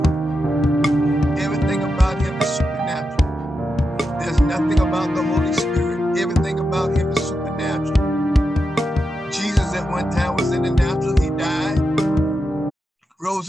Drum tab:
SD |----r-------r---|----r-------r---|----r-------r---|----r-------r---|
FT |o--o--o-o--o-o--|o--o----o--o-o--|o--o----o--o-o--|o--o--o-o--o-o--|
BD |----------o-----|o-----o-o-------|--------o-o-----|o-----o-o-------|